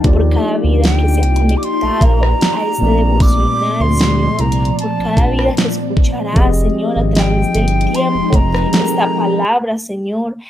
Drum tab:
HH |x-----------x-----x-x-x-x-----x-----x-----------|x-----------x-----x-x-x-x-----x-----x-----------|x-----------x-----x-x-x-x-----x-----x-----------|
SD |------------o--------------------r--o-----------|------------o--------------------r--o-----------|------------o--------------------r--o-----------|
BD |o-----------------------------o-----------------|o-----------------------------o-----------o-----|o-----------------------------o-----------------|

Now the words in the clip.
por cada vida que se ha conectado a este devocional, Señor, por cada vida que escuchará, Señor, a través del tiempo esta palabra, Señor.